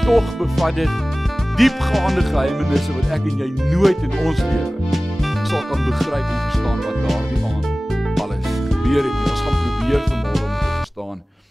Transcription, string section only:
X:1
M:4/4
L:1/16
Q:1/4=111
K:Am
V:1 name="String section"
[CEA]2 z [CEA]4 z6 z [CEA] z | [DFA]2 z [DFA]4 z6 z [DFA] z | [DFA]2 z [DFA]4 z6 z [DFA] z | [CEA]2 z [CEA]4 z6 z [CEA] z |
[DE^G]2 z [DEG]4 z6 z [DEG] z |]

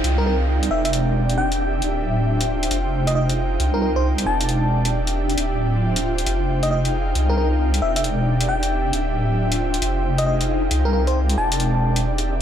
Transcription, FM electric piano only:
X:1
M:4/4
L:1/16
Q:"Swing 16ths" 1/4=135
K:Ephr
V:1 name="FM electric piano"
z _B B z3 e e z4 g4 | z8 z3 _e e z3 | z _B B c z2 a6 z4 | z8 z3 _e e z3 |
z _B B z3 e e z4 g4 | z8 z3 _e e z3 | z _B B c z2 a6 z4 |]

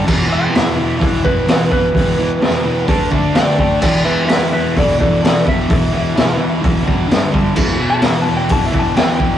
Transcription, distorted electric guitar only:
X:1
M:4/4
L:1/8
Q:1/4=128
K:Em
V:1 name="Distorted electric guitar" clef=bass
[E,,B,,E,] [E,,B,,E,] [E,,B,,E,] [E,,B,,E,] [E,,B,,E,] [E,,B,,E,] [E,,B,,E,] [E,,B,,E,] | [E,,B,,E,] [E,,B,,E,] [E,,B,,E,] [E,,B,,E,] [D,A,D] [D,A,D] [D,A,D] [D,A,D] | [E,,B,,E,] [E,,B,,E,] [E,,B,,E,] [E,,B,,E,] [E,,B,,E,] [E,,B,,E,] [E,,B,,E,] [E,,B,,E,] | [E,,B,,E,] [E,,B,,E,] [E,,B,,E,] [E,,B,,E,] [E,,B,,E,] [E,,B,,E,] [G,,D,G,] [G,,D,G,] |
[E,,B,,E,] [E,,B,,E,] [E,,B,,E,] [E,,B,,E,] [E,,B,,E,] [E,,B,,E,] [E,,B,,E,] [E,,B,,E,] |]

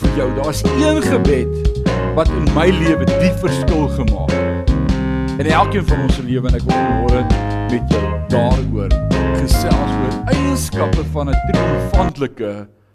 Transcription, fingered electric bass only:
X:1
M:4/4
L:1/16
Q:"Swing" 1/4=99
K:Ab
V:1 name="Fingered electric bass" clef=bass
A,,,3 A,,, E,,2 A,,2 E,,3 C,, B,,,2 C,,2 | D,,3 F,, A,,,2 D,2 D,,3 D,, F,,2 C,,2 | C,,3 G,, G,,,2 C,2 z C, E,, C,, z B,,, _G,,, =G,,, | A,,,3 C,, E,,2 A,,2 A,,,3 A,,, C,,2 G,,,2 |
A,,,3 A,,, E,,2 A,,2 E,,3 C,, B,,,2 C,,2 |]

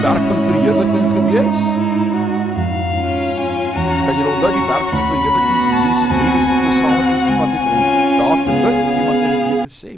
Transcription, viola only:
X:1
M:6/8
L:1/8
Q:3/8=51
K:G#phr
V:1 name="Viola"
C3 D E F | [K:C#phr] z C2 C C2 | z B,2 =C C2 | z C2 B, B,2 |]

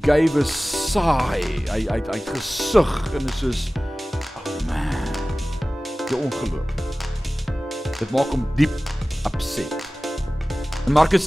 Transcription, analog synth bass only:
X:1
M:4/4
L:1/16
Q:"Swing 16ths" 1/4=129
K:Ephr
V:1 name="Analog synth bass" clef=bass
E,,, z6 E,,, E,,,6 E,,, z | E,,, z6 E,,, E,,,6 E,,, z | E,,, z6 E,,, E,,,6 E,,, z | D,,, z6 D,,, D,,,6 D,,, z |
D,,, z6 D,,, D,,,6 D,,, z | D,,, z6 D,,, D,,,6 D,,, z |]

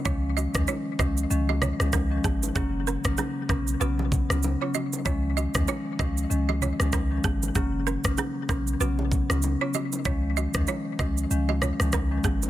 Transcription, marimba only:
X:1
M:4/4
L:1/16
Q:"Swing 16ths" 1/4=96
K:C#mix
V:1 name="Marimba" clef=bass
[D,E,G,C]3 [D,E,G,C]3 [D,E,G,C]2 [D,E,G,C] z2 [D,E,G,C] z [D,E,G,C] z2 | [C,F,A,C]3 [C,F,A,C]3 [C,F,B,C]2 [C,F,B,C] z2 [C,F,B,C] z [C,F,B,C] z2 | [D,E,G,C]3 [D,E,G,C]3 [D,E,G,C]2 [D,E,G,C] z2 [D,E,G,C] z [D,E,G,C] z2 | [C,F,A,C]3 [C,F,A,C]3 [C,F,B,C]2 [C,F,B,C] z2 [C,F,B,C] z [C,F,B,C] z2 |
[D,E,G,C]3 [D,E,G,C]3 [D,E,G,C]2 [D,E,G,C] z2 [D,E,G,C] z [D,E,G,C] z2 |]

